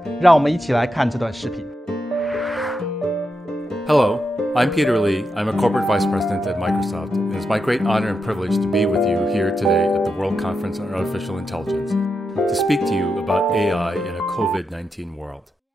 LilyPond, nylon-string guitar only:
\new Staff \with { instrumentName = "Nylon-string guitar" } { \time 4/4 \key bes \major \tempo 4 = 132 << { <f' a' d''>4 r8 <f' a' d''>4. <d' a' c''>4 | <d' a' c''>8 r8 <d' a' c''>4 r8 <d' a' c''>4 <d' a' c''>8 | <d' a' c''>4 r8 <d' a' c''>4. <d' a' c''>8 r8 | <g d' f'>4 <g d' f'>4 r8 <g d' f'>4 <g d' f'>8~ |
<g d' f'>4 <g d' f'>4. <g d' f'>4 <aes ces' f'>8~ | <aes ces' f'>4 <aes b f'>4 r8 <aes b f'>4. | <bes ees' g'>4. <bes ees' g'>4. <a ees' g'>4 | <d' a' c''>4. <d' a' c''>4 <d' a' c''>4 <a d' f'>8 | } \\ { bes2 bes4 r4 | bes2 f2 | bes2 f2 | ees2 bes,2 |
ees2 bes,2 | d2 d2 | c2 g4 r4 | bes2 f2 | } >> }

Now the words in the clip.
让我们一起来看这段视频。Hello。I'm Peter Lee. I'm a corporate vice president at Microsoft, and it's my great honor and privilege to be with you here today at the World Conference on Artificial Intelligence to speak to you about AI in a COVID 19 world.